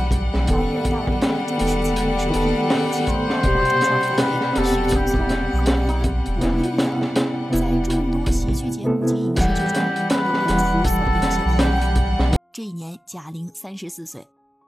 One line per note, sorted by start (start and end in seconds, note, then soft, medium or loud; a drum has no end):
0.00 0.29 B1 medium
0.00 0.44 E3 medium
0.00 0.45 G3 medium
0.00 8.63 G3 medium
0.00 0.46 F#5 loud
0.00 8.63 F#5 medium
0.11 kick medium
0.11 closed hi-hat medium
0.34 0.47 B1 medium
0.34 snare medium
0.45 0.68 E1 medium
0.45 1.54 D#3 medium
0.45 1.56 B3 medium
0.45 kick medium
0.45 closed hi-hat medium
0.50 1.57 A4 medium
0.85 kick medium
0.85 closed hi-hat medium
1.07 kick loud
1.22 snare loud
1.22 closed hi-hat medium
1.58 2.31 E1 medium
1.58 2.29 D#3 medium
1.58 2.30 B3 medium
1.58 2.31 A4 medium
1.58 closed hi-hat medium
1.96 closed hi-hat medium
2.31 2.53 E1 medium
2.31 3.40 D#3 medium
2.31 3.41 B3 medium
2.31 closed hi-hat medium
2.36 3.42 A4 loud
2.70 snare loud
2.70 open hi-hat medium
3.07 4.21 C5 loud
3.07 kick medium
3.07 closed hi-hat medium
3.30 snare medium
3.43 3.64 E1 loud
3.43 4.53 B2 medium
3.43 4.51 C3 medium
3.43 kick loud
3.43 closed hi-hat medium
3.48 4.54 G4 loud
3.65 closed hi-hat soft
3.81 snare soft
3.81 closed hi-hat medium
4.03 closed hi-hat soft
4.18 4.59 B4 loud
4.18 snare loud
4.18 closed hi-hat medium
4.41 snare medium
4.53 5.48 E1 medium
4.53 6.37 B3 medium
4.53 6.36 C4 loud
4.53 snare soft
4.53 closed hi-hat medium
4.57 6.39 G4 loud
4.57 4.97 A4 loud
4.91 kick loud
4.91 closed hi-hat medium
4.96 6.05 G4 medium
5.14 kick medium
5.29 snare soft
5.29 closed hi-hat medium
5.53 6.22 B1 medium
5.66 snare loud
5.66 closed hi-hat medium
5.89 closed hi-hat soft
6.04 kick medium
6.04 closed hi-hat medium
6.26 6.40 E1 medium
6.26 closed hi-hat soft
6.39 6.61 E1 loud
6.39 7.47 C3 medium
6.39 7.49 B3 medium
6.39 snare soft
6.39 closed hi-hat medium
6.44 7.50 E4 loud
6.63 closed hi-hat soft
6.78 snare loud
6.78 closed hi-hat medium
7.02 snare soft
7.16 snare loud
7.16 closed hi-hat loud
7.50 8.24 E1 medium
7.50 8.22 C3 medium
7.50 8.22 B3 medium
7.50 8.23 E4 medium
7.50 closed hi-hat medium
7.90 closed hi-hat medium
8.26 8.46 E1 medium
8.26 kick loud
8.26 closed hi-hat medium
8.48 kick medium
8.84 8.96 C3 medium
8.84 8.97 B3 medium
8.84 8.97 A4 medium
9.01 9.17 C3 medium
9.01 9.18 B3 medium
9.01 9.18 E4 medium
9.36 9.57 E1 loud
9.36 10.44 E3 medium
9.36 12.36 G3 medium
9.36 10.45 G3 medium
9.36 10.08 G4 loud
9.36 12.36 F#5 medium
9.36 kick loud
9.36 closed hi-hat medium
9.36 crash medium
9.41 10.47 F#5 loud
9.59 closed hi-hat soft
9.75 snare medium
9.75 closed hi-hat medium
9.96 closed hi-hat soft
10.10 10.81 B4 loud
10.10 snare loud
10.10 closed hi-hat medium
10.34 snare soft
10.46 11.40 E1 medium
10.46 12.29 E3 medium
10.46 12.30 G3 medium
10.46 snare soft
10.46 closed hi-hat medium
10.51 12.31 F#5 loud
10.84 11.61 A4 loud
10.84 kick loud
10.84 closed hi-hat medium
11.07 kick loud
11.22 snare medium
11.22 closed hi-hat medium
11.45 12.15 B1 medium
11.59 12.18 G4 medium
11.59 snare loud
11.59 closed hi-hat medium
11.81 closed hi-hat soft
11.95 kick medium
11.95 closed hi-hat medium
12.19 12.32 B1 loud
12.19 snare medium
12.31 12.36 D#3 medium
12.31 12.36 B3 medium
12.31 kick loud
12.31 closed hi-hat medium